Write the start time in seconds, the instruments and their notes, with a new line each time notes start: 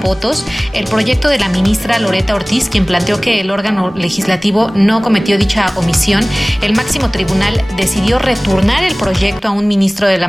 Already playing: string section D3 B4 G5
0.05 slap bass A1, analog synth lead G4, kick, open hi-hat, shaker
0.20 shaker
0.32 tine electric piano E3 A3 B3 D4 G4, open hi-hat, low conga, shaker
0.47 slap bass A1, closed hi-hat, shaker
0.59 kick, clap, closed hi-hat, shaker
0.73 slap bass A2, tine electric piano E3 A3 B3 D4 G4, shaker
0.86 open hi-hat, low conga, shaker
1.00 closed hi-hat, high conga, shaker
1.12 tine electric piano E3 A3 B3 D4 G4, string section F#5, kick, closed hi-hat, shaker
1.28 shaker
1.39 slap bass A1, analog synth lead D5, open hi-hat, shaker
1.54 tine electric piano E3 A3 B3 D4 G4, analog synth lead B4, closed hi-hat, shaker
1.66 analog synth lead C#5, kick, clap, closed hi-hat, shaker
1.81 slap bass A2, shaker
1.93 open hi-hat, shaker
2.07 tine electric piano E3 A3 B3 D4 G4, analog synth lead B4, closed hi-hat, shaker
2.20 slap bass A1, analog synth lead A4, kick, closed hi-hat, shaker
2.35 shaker
2.46 tine electric piano E3 A3 B3 D4 G4, open hi-hat, low conga, shaker
2.61 slap bass A1, closed hi-hat, shaker
2.73 analog synth lead G4, kick, clap, closed hi-hat, shaker
2.87 slap bass A2, tine electric piano E3 A3 B3 D4 G4, shaker
3.00 open hi-hat, low conga, shaker
3.14 analog synth lead F#4, closed hi-hat, high conga, shaker
3.26 tine electric piano E3 A3 B3 D4 G4
3.67 tine electric piano E3 A3 B3 D4 G4
4.21 tine electric piano E3 A3 B3 D4 G4
4.34 swell
4.60 tine electric piano E3 A3 B3 D4 G4
5.02 tine electric piano E3 A3 B3 D4 G4
5.41 tine electric piano D3 A3 B3 C#4 F#4, clean electric guitar B3, analog synth lead F#4, string section A4 A5 B5, kick, closed hi-hat, tambourine, shaker
5.55 clean electric guitar B3, shaker
5.67 slap bass B1, clean electric guitar B3, cross-stick, open hi-hat, tambourine, shaker
5.82 tine electric piano D3 A3 B3 C#4 F#4, clean electric guitar B3, closed hi-hat, tambourine, shaker
5.94 clean electric guitar B3, kick, clap, closed hi-hat, tambourine, high conga, shaker
6.09 slap bass F#1, clean electric guitar A3, tambourine, shaker
6.21 clean electric guitar B3, open hi-hat, tambourine, shaker
6.35 tine electric piano D3 A3 B3 C#4 F#4, clean electric guitar B4, closed hi-hat, tambourine, shaker
6.48 slap bass B1, clean electric guitar D4, analog synth lead A4, kick, closed hi-hat, tambourine, shaker
6.62 clean electric guitar B3, clap, high conga, shaker
6.74 tine electric piano D3 A3 B3 F#4 C#5, clean electric guitar B3, open hi-hat, tambourine, low conga, shaker
6.89 slap bass B1, clean electric guitar B2, analog synth lead B4, closed hi-hat, tambourine, shaker
7.01 clean electric guitar B3, analog synth lead A4, kick, clap, closed hi-hat, tambourine, shaker
7.16 slap bass F#1, tine electric piano D3 A3 B3 F#4 C#5, clean electric guitar A3, tambourine, shaker
7.28 clean electric guitar F#4, open hi-hat, tambourine, high conga, low conga, shaker
7.43 clean electric guitar B4, closed hi-hat, tambourine, shaker
7.55 tine electric piano D3 A3 B3 C#4 F#4, clean electric guitar B3, analog synth lead A4, kick, closed hi-hat, tambourine, shaker
7.70 clean electric guitar B3, shaker
7.82 slap bass B1, clean electric guitar B3, cross-stick, open hi-hat, tambourine, shaker
7.96 tine electric piano D3 A3 B3 C#4 F#4, clean electric guitar B3, analog synth lead F#4, closed hi-hat, tambourine, shaker
8.08 clean electric guitar B3, analog synth lead F#4, kick, clap, closed hi-hat, tambourine, high conga, shaker
8.23 slap bass F#1, clean electric guitar A3, tambourine, shaker
8.35 clean electric guitar B3, open hi-hat, tambourine, shaker
8.50 tine electric piano D3 A3 B3 C#4 F#4, analog synth lead A4, clean electric guitar B4, closed hi-hat, tambourine, shaker
8.62 slap bass B1, clean electric guitar D4, analog synth lead F#4, kick, closed hi-hat, tambourine, shaker
8.77 clean electric guitar B3, high conga, shaker
8.89 tine electric piano D3 A3 B3 F#4 C#5, clean electric guitar B3, open hi-hat, tambourine, low conga, shaker
9.03 slap bass B1, clean electric guitar B2, closed hi-hat, tambourine, shaker
9.15 clean electric guitar B3, analog synth lead F#4, kick, clap, closed hi-hat, tambourine, shaker
9.30 slap bass F#1, tine electric piano D3 A3 B3 F#4 C#5, clean electric guitar A3, tambourine, shaker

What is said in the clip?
votos el proyecto de la ministra Loreta Ortiz, quien planteó que el órgano legislativo no cometió dicha omisión, el máximo tribunal decidió retornar el proyecto a un ministro de la